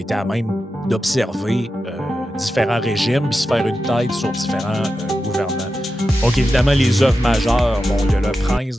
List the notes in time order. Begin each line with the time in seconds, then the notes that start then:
Already playing: G3 D4 F4 A#4
0.09 C4, shaker
0.24 G3, shaker
0.34 shaker
0.49 G3, shaker
0.59 shaker
0.74 D3, shaker
0.84 G3, shaker
0.99 shaker
1.09 D4, shaker
1.24 shaker
1.34 D4, shaker
1.49 G3, shaker
1.59 shaker
1.74 G3, shaker
1.84 shaker
1.99 D3, shaker
2.09 D#3 G3 C4, shaker
2.24 shaker
2.34 C4, shaker
2.49 shaker
2.59 G4, shaker
2.74 shaker
2.84 C4, shaker
2.99 D4, shaker
3.09 shaker
3.24 D4, shaker
3.34 shaker
3.49 A#4, shaker
3.59 G4, shaker
3.74 shaker
3.84 C4, shaker
3.99 shaker
4.09 F4 C5, shaker
4.24 C4, shaker
4.34 shaker
4.49 C4, shaker
4.60 shaker
4.74 G3, shaker
4.84 C4, shaker
4.99 shaker
5.09 G4, shaker
5.24 shaker
5.34 G4, shaker
5.49 C4, shaker
5.59 shaker
5.74 C4, shaker
5.84 shaker
5.99 G3, shaker
6.09 G3 D4 F4 A#4, kick, crash, downlifter, shaker
6.24 closed hi-hat, mid tom, shaker
6.34 G1 G3, finger snap, open hi-hat, shaker
6.49 closed hi-hat, shaker
6.59 D4, finger snap, kick, shaker
6.73 G2, closed hi-hat, shaker
6.84 G3, open hi-hat, shaker
6.99 A#3, closed hi-hat, shaker
7.09 G1, kick, mid tom, shaker
7.23 A#3, closed hi-hat, shaker
7.34 open hi-hat, shaker
7.49 G1 F4, closed hi-hat, shaker
7.59 D4, finger snap, kick, shaker
7.74 shaker
7.84 G1 G3, open hi-hat, shaker
7.99 closed hi-hat, shaker
8.09 C4, kick, shaker
8.23 G3, closed hi-hat, shaker
8.34 G1, finger snap, open hi-hat, shaker
8.49 G3, closed hi-hat, shaker